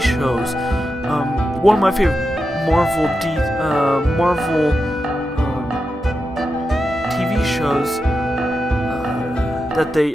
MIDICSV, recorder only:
0, 0, Header, 1, 2, 480
1, 0, Start_track
1, 0, Key_signature, 1, "minor"
1, 0, Tempo, 665927
1, 35, Time_signature, 6, 3, 24, 8
1, 7202, End_track
2, 0, Start_track
2, 0, Title_t, "Recorder"
2, 0, Program_c, 0, 74
2, 17, Note_on_c, 0, 71, 70
2, 986, Note_off_c, 0, 71, 0
2, 1462, Note_on_c, 0, 72, 81
2, 1709, Note_on_c, 0, 75, 77
2, 1720, Note_off_c, 0, 72, 0
2, 1739, Note_on_c, 0, 74, 83
2, 1746, Note_off_c, 0, 75, 0
2, 1947, Note_on_c, 0, 76, 99
2, 1958, Note_off_c, 0, 74, 0
2, 2423, Note_on_c, 0, 72, 79
2, 2434, Note_off_c, 0, 76, 0
2, 2669, Note_off_c, 0, 72, 0
2, 2676, Note_on_c, 0, 69, 63
2, 2898, Note_off_c, 0, 69, 0
2, 2919, Note_on_c, 0, 71, 77
2, 3847, Note_off_c, 0, 71, 0
2, 4348, Note_on_c, 0, 71, 75
2, 4403, Note_off_c, 0, 71, 0
2, 4583, Note_on_c, 0, 74, 81
2, 4638, Note_off_c, 0, 74, 0
2, 4823, Note_on_c, 0, 76, 92
2, 5301, Note_on_c, 0, 71, 78
2, 5312, Note_off_c, 0, 76, 0
2, 5547, Note_off_c, 0, 71, 0
2, 5550, Note_on_c, 0, 69, 67
2, 5783, Note_on_c, 0, 71, 72
2, 5793, Note_off_c, 0, 69, 0
2, 6747, Note_off_c, 0, 71, 0
2, 7202, End_track
0, 0, End_of_file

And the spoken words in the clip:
shows. Um, one of my favorite Marvel D, uh, Marvel um, TV shows uh, that they